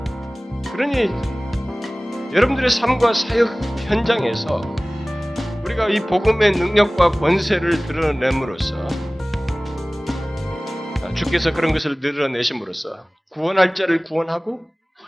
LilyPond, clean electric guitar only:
\new Staff \with { instrumentName = "Clean electric guitar" } { \time 4/4 \key d \minor \tempo 4 = 102 <g c' e' bes'>8 r8 <g c' e' bes'>16 r8 <g c' e' bes'>16 <g c' e' bes'>8 r4 <g c' e' c''>16 r16 | <g c' e' bes'>16 r8 <g c' e' bes'>16 <g c' e' bes'>16 r8 <g c' e' bes'>16 <g c' e' bes'>16 r8 <g c' e' bes'>16 <g c' e' bes'>16 r8 <g c' e' bes'>16 | <a c' f' a'>8 r8 <a c' f' a'>16 r8 <a c' f' a'>16 <a c' f' a'>8 r4 <a c' f' c''>16 r16 | <a c' f' a'>16 r8 <a c' f' a'>16 <a c' f' a'>16 r8 <a c' f' a'>16 <a c' f' a'>16 r8 <a c' f' a'>16 <a c' f' a'>16 r8 <g c' e' bes'>16 |
<g c' e' bes'>8 r8 <g c' e' bes'>16 r8 <g c' e' bes'>16 <g c' e' bes'>8 r4 <g c' e' c''>16 r16 | }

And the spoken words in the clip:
그러니 여러분들의 삶과 사역 현장에서 우리가 이 복음의 능력과 권세를 드러냄으로써 아, 주께서 그런 것을 늘어내심으로써 구원할 자를 구원하고